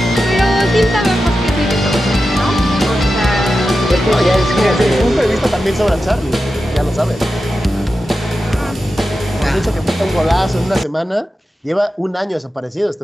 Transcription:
Already playing: fingered electric bass A#1, distorted electric guitar A#2 F3 A#3 D4 F4 A#4, tonewheel organ A#4 D5 F5, lead electric guitar C6
0.16 fingered electric bass A#1, distorted electric guitar A#3 D4 F4 A#4, lead electric guitar A#5, snare, ride
0.38 fingered electric bass A#1, distorted electric guitar A#2 F3 A#3 D4 F4 A#4, kick, ride
0.60 fingered electric bass A#1, distorted electric guitar A#2 F3 A#3 D4 F4 A#4, ride
0.82 distorted electric guitar A#3 D4 F4 A#4, kick, ride
1.04 fingered electric bass A#1, distorted electric guitar A#2 F3 A#3 D4 F4 A#4, snare, ride
1.26 fingered electric bass A#1, distorted electric guitar A#3 D4 F4 A#4, kick, ride
1.47 fingered electric bass G1, distorted electric guitar G2 D3 G3 B3, tonewheel organ B4 D5 G5, kick, ride
1.51 distorted electric guitar D4 G4
1.70 fingered electric bass G1, distorted electric guitar G3 B3 D4 G4, lead electric guitar F5, ride
1.92 fingered electric bass B1, distorted electric guitar G3 B3 D4 G4, snare, ride
2.13 distorted electric guitar G2 D3 G3 B3 D4 G4, lead electric guitar E5, kick, ride
2.36 fingered electric bass G1, distorted electric guitar G2 D3 G3 B3 D4 G4, lead electric guitar D5, ride
2.58 fingered electric bass F2, distorted electric guitar G3 B3 D4 G4, kick, ride
2.80 fingered electric bass C2, distorted electric guitar G2 D3 G3 B3 D4 G4, lead electric guitar F5, snare, ride
3.01 distorted electric guitar G3 B3 D4 G4, lead electric guitar E5, kick, ride
3.23 fingered electric bass B1, distorted electric guitar B2 F#3 B3 D4 F#4 B4, tonewheel organ D5 F#5, kick, ride
3.46 fingered electric bass B1, distorted electric guitar B3 D4 F#4 B4, ride
3.67 fingered electric bass B1, distorted electric guitar B3 D4 F#4 B4, lead electric guitar D5, snare, ride
3.90 fingered electric bass B1, distorted electric guitar B2 F#3 B3 D4 F#4 B4, lead electric guitar E5, kick, ride
4.12 fingered electric bass B1, distorted electric guitar B2 F#3 B3 D4 F#4 B4, lead electric guitar D5, ride
4.33 distorted electric guitar B3 D4 F#4 B4, kick, ride
4.56 fingered electric bass B1, distorted electric guitar B2 F#3 B3 D4 F#4 B4, snare
4.77 fingered electric bass B1, distorted electric guitar B3 D4 F#4 B4, snare
4.91 snare
5.00 fingered electric bass D1, kick, crash
5.22 fingered electric bass D1, open hi-hat
5.44 fingered electric bass D1, snare, open hi-hat
5.66 fingered electric bass D1, open hi-hat
5.88 fingered electric bass D1, kick, open hi-hat
6.10 fingered electric bass D1, kick, open hi-hat
6.32 fingered electric bass C2, snare, open hi-hat
6.54 fingered electric bass D1, open hi-hat
6.76 fingered electric bass A#1, kick, open hi-hat
6.99 open hi-hat
7.20 fingered electric bass A#1, snare, open hi-hat
7.42 fingered electric bass A#1, open hi-hat
7.65 fingered electric bass G2, kick, open hi-hat
7.87 fingered electric bass A#1, kick, open hi-hat
8.08 fingered electric bass A1, snare, open hi-hat
8.31 open hi-hat
8.53 fingered electric bass G1, kick, open hi-hat
8.75 fingered electric bass G1, open hi-hat
8.97 fingered electric bass G1, snare, open hi-hat
9.19 fingered electric bass G1, open hi-hat
9.42 fingered electric bass G1, kick, open hi-hat
9.64 fingered electric bass G1, kick, open hi-hat
9.86 fingered electric bass F2, snare, open hi-hat
10.08 fingered electric bass G1, open hi-hat
10.31 fingered electric bass B1, kick, open hi-hat
10.53 open hi-hat
10.75 fingered electric bass B1, snare, open hi-hat

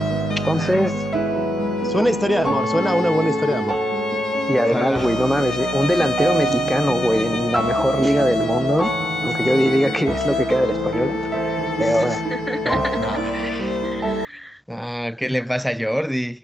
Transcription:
Already playing: grand piano G#1 G#2, violin E5
0.10 grand piano B3
0.30 grand piano G#3, violin D#5
0.52 grand piano B3
0.72 grand piano G#3, violin C#5
0.94 grand piano B3
1.13 grand piano G#3 E4 B4 E5, violin B4
1.36 grand piano F#3
1.58 grand piano G#3
1.82 grand piano B3
2.04 grand piano G#3
2.27 grand piano B3
2.44 grand piano A2 C#5 A5 C#6, violin A4
2.70 grand piano C#4
2.90 grand piano F#4
3.11 grand piano C#4
3.30 grand piano A3
3.51 grand piano F#4
3.69 grand piano A3 A4 F#5 A5, violin C#5
3.92 grand piano G#3
4.12 grand piano A3
4.33 grand piano C#4
4.52 grand piano A3
4.74 grand piano C#4
4.95 grand piano B1, violin D#5
5.16 grand piano D#4
5.37 grand piano B3
5.59 grand piano F#3
5.80 grand piano D#4
5.99 grand piano B3
6.18 grand piano D#3 F#4 D#5 F#5
6.43 grand piano C#3
6.65 grand piano D#3
6.88 grand piano F#3
7.12 grand piano D#4
7.33 grand piano F#3
7.54 grand piano C#2 E5 C#6 E6, violin E5
7.77 grand piano E4
7.99 grand piano A3
8.19 grand piano E3
8.40 grand piano E4
8.61 grand piano A3
8.79 grand piano E3 C#5 A5 C#6, violin F#5
9.00 grand piano D#3
9.22 grand piano E3
9.45 grand piano A3
9.66 grand piano E4
9.86 grand piano A3
10.07 grand piano C2, violin E5
10.29 grand piano E4
10.50 grand piano A3, violin C5
10.71 grand piano E3
10.92 grand piano E4, violin A4
11.14 grand piano A3
11.32 grand piano E3 E4 C5 E5
11.57 grand piano D#3
11.78 grand piano E3
12.01 grand piano A3
12.25 grand piano E4
12.49 grand piano A3
12.69 grand piano C2 C5 G5 C6, violin E5
12.94 grand piano A#3
13.16 grand piano E4, violin D5
13.38 grand piano A#3
13.59 grand piano G3, violin C5
13.82 grand piano E4
14.02 grand piano G3 A4 E5 A5, violin E5

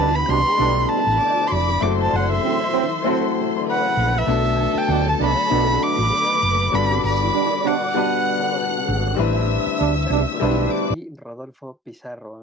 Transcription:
Already playing: fingered electric bass D2, trombone section B2 G3 D4, tonewheel organ D3 A3 D4 E4 G4, string section B3 B5, grand piano C4 D4 E4 G4 B4
0.00 erhu A5
0.15 erhu B5
0.28 fingered electric bass C2, trombone section B2 G3 D4, erhu C6
0.57 fingered electric bass B1, trombone section B2 G3 D4, grand piano B3 D4 E4 G4 A4
0.90 erhu A5
1.07 fingered electric bass A1
1.19 string section D5 D6
1.47 erhu C6
1.52 fingered electric bass F1, erhu B5
1.80 fingered electric bass F#1, tonewheel organ E3 F#3 A4, grand piano A3 C4 E4 F#4 A4, string section C5 C6, erhu D6
2.02 erhu A5
2.13 fingered electric bass F#1, erhu F#5
2.32 erhu E5
2.43 trombone section A2 F#3 C4
2.74 trombone section A2 F#3 C4
3.04 trombone section A2 F#3 C4, grand piano A3 C4 E4 F#4 A4
3.66 string section B4 B5
3.71 erhu F#5
3.97 fingered electric bass A#1
4.18 erhu E5
4.27 fingered electric bass B1, tonewheel organ D3 D4, grand piano F#3 A3 B3 D4 A4, string section A4 A5
4.75 erhu G5, muted fingered electric bass stroke
4.89 fingered electric bass D2, trombone section B2 A3 D4
5.09 erhu A5
5.20 fingered electric bass C2, trombone section B2 A3 D4, erhu B5
5.50 fingered electric bass B1, trombone section B2 A3 D4, grand piano A3 B3 D4 F#4 A4
5.81 string section B4 B5, erhu D6
5.98 fingered electric bass A1
6.43 fingered electric bass F#1
6.72 fingered electric bass G1, grand piano G3 B3 D4 F#4 A4, tonewheel organ G3 F#4, string section D5 D6, erhu B5
7.04 fingered electric bass G1, erhu B5
7.34 trombone section B2 G3 D4
7.64 trombone section B2 G3 D4, erhu F#5
7.94 trombone section B2 G3 D4, grand piano G3 B3 D4 F#4 B4, string section F#5 F#6
8.88 fingered electric bass G#1
9.16 fingered electric bass A1, grand piano G3 C4 D4 E4 B4, tonewheel organ A3 E4 G4, string section E5 E6
9.67 muted fingered electric bass stroke
9.79 fingered electric bass D2, trombone section B2 G3 D4
10.10 fingered electric bass C2, trombone section B2 G3 D4
10.40 fingered electric bass B1, trombone section B2 G3 D4, grand piano G3 D4 E4 B4 C5
10.72 string section D5 D6
10.90 fingered electric bass A1

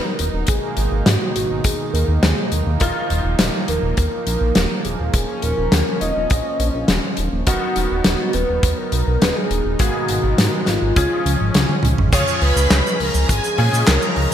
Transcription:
Already playing: analog synth pad F#3 B3 D#4
0.05 soft synth lead A#4
0.19 analog synth bass D#1, closed hi-hat
0.33 analog synth bass D#1
0.47 analog synth bass G#1, analog synth pad B2 D#3 G#3 A#3, soft synth lead G#4, kick, closed hi-hat
0.77 analog synth bass G#1, closed hi-hat
0.92 analog synth bass G#1
1.06 analog synth bass G#2, soft synth lead F#4, snare, closed hi-hat
1.35 analog synth bass G#1, soft synth lead F#4, closed hi-hat
1.50 analog synth bass G#1
1.64 analog synth bass D#2, soft synth lead G#4, kick, closed hi-hat
1.94 analog synth bass D#2, soft synth lead A#4, closed hi-hat
2.08 analog synth bass D#2
2.23 analog synth bass D#2, soft synth lead G#4, snare, closed hi-hat
2.52 analog synth bass D#2, closed hi-hat
2.66 analog synth bass D#2
2.80 analog synth bass D#1, grand piano D#3 A#3 D#4 F4, analog synth pad F3, kick, closed hi-hat
3.10 analog synth bass D#1, closed hi-hat
3.24 analog synth bass D#1
3.39 analog synth bass D#1, snare, closed hi-hat
3.68 analog synth bass D#1, soft synth lead A#4, closed hi-hat
3.83 analog synth bass D#1
3.97 analog synth bass D#2, soft synth lead A#4, kick, closed hi-hat
4.27 analog synth bass A#1, closed hi-hat
4.41 analog synth bass A#1
4.55 analog synth bass D#1, snare, closed hi-hat
4.85 analog synth bass D#1, soft synth lead G#4, closed hi-hat
4.99 analog synth bass D#1
5.14 analog synth bass D#1, analog synth pad C#4, kick, closed hi-hat
5.42 analog synth bass D#1, soft synth lead A#4, closed hi-hat
5.58 analog synth bass D#1
5.72 analog synth bass D#2, snare, closed hi-hat
6.01 analog synth bass D#1, soft synth lead D#5, closed hi-hat
6.16 analog synth bass D#1
6.30 analog synth bass A#1, kick, closed hi-hat
6.59 analog synth bass A#1, closed hi-hat
6.74 analog synth bass A#1
6.88 analog synth bass D#1, snare, closed hi-hat
7.17 analog synth bass D#1, closed hi-hat
7.33 analog synth bass D#1
7.47 analog synth bass D#1, grand piano D#3 B3 D#4 F#4, analog synth pad F#3 B3 D#4, soft synth lead F#4, kick, closed hi-hat
7.76 analog synth bass D#1, closed hi-hat
7.91 analog synth bass D#1
8.04 analog synth bass D#1, snare, closed hi-hat
8.33 analog synth bass D#1, soft synth lead B4, closed hi-hat
8.49 analog synth bass D#1
8.63 analog synth bass D#2, kick, closed hi-hat
8.78 soft synth lead A#4
8.92 analog synth bass B1, closed hi-hat
9.07 analog synth bass B1
9.21 analog synth bass D#1, soft synth lead B4, snare, closed hi-hat
9.36 soft synth lead G#4
9.51 analog synth bass D#1, closed hi-hat
9.65 analog synth bass D#1
9.79 analog synth bass G#1, grand piano G#2 A#3 B3 G#4, analog synth pad B2 D#3 G#3 A#4, soft synth lead F#4, kick, closed hi-hat
10.08 analog synth bass G#1, closed hi-hat
10.24 analog synth bass G#1
10.38 analog synth bass G#2, snare, closed hi-hat
10.66 analog synth bass G#1, soft synth lead F4, snare, closed hi-hat
10.82 analog synth bass G#1
10.96 analog synth bass C#2, grand piano C#3 C#4 F4 G#4, analog synth pad F3 C#4, kick, closed hi-hat
11.26 analog synth bass C#2, closed hi-hat
11.40 analog synth bass G#1
11.54 analog synth bass C#2, snare, closed hi-hat
11.69 high tom
11.83 analog synth bass C#2, closed hi-hat, mid tom
11.98 analog synth bass G#1, mid tom
12.13 analog synth bass C#2, grand piano C#3 C#4 F4 G#4, analog synth pad F3 G#3 C#4, soft synth lead C#5, string machine C#6, kick, closed hi-hat, crash, shaker
12.28 shaker
12.41 analog synth bass C#2, soft synth lead B4, string machine B5, open hi-hat
12.56 analog synth bass C#2, shaker
12.70 analog synth bass C#2, snare, clap, closed hi-hat, shaker
12.87 shaker
13.00 analog synth bass C#2, soft synth lead A#4, string machine A#5, open hi-hat
13.14 analog synth bass C#2, shaker
13.29 analog synth bass G#1, soft synth lead G#4, string machine G#5, kick, closed hi-hat, shaker
13.44 shaker
13.58 analog synth bass A#2, grand piano C#3 C#4 F4 G#4, open hi-hat
13.73 analog synth bass A#2, shaker
13.87 analog synth bass C#2, soft synth lead A#4, string machine A#5, snare, clap, closed hi-hat, shaker
14.02 shaker
14.16 analog synth bass C#2, open hi-hat

